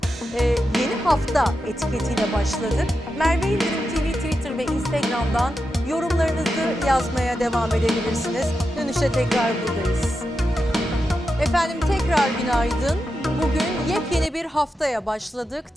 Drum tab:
CC |x---------------|----------------|----------------|----------------|
HH |x-xxx-xxx-xxx-xx|x-xxx-xxx-xxx-xx|x-xxx-xxx-xxx-xx|x-xxx-xxx-xxx-xx|
SD |----o-------o---|----o-------o---|----o-------o---|----o-------o---|
BD |o-------o-------|o-------o-----o-|o-------o-------|o-------o-----o-|

CC |----------------|
HH |x-xxx-xxx-xxx-xx|
SD |----o-------o---|
BD |o-------o-------|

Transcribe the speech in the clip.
ee, yeni hafta etiketiyle başladık. Merve İldirim TV Twitter ve Instagram'dan yorumlarınızı yazmaya devam edebilirsiniz. Dönüşte tekrar buradayız. Efendim tekrar günaydın. Bugün yepyeni bir haftaya başladık.